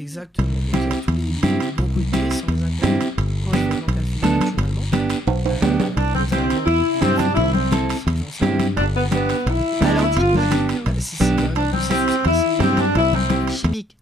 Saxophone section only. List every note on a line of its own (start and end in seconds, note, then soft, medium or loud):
5.97 6.13 D4 medium
6.14 6.22 C4 medium
6.31 6.64 C4 medium
6.66 6.99 E4 loud
7.01 7.19 C4 medium
7.18 7.36 D4 medium
7.34 7.52 E4 medium
7.52 7.86 C4 medium
8.77 8.85 D4 medium
8.96 9.03 B3 medium
9.14 9.45 B3 medium
9.48 9.82 E4 medium
9.83 9.98 D4 medium
10.01 10.16 E4 loud
10.18 10.35 F4 loud
10.36 10.67 D4 medium
11.56 11.72 D4 medium
11.73 11.89 C4 medium
11.91 12.23 C4 medium
12.26 12.58 E4 loud
12.61 12.78 C4 medium
12.79 12.96 D4 medium
12.96 13.12 E4 loud
13.14 13.48 C4 medium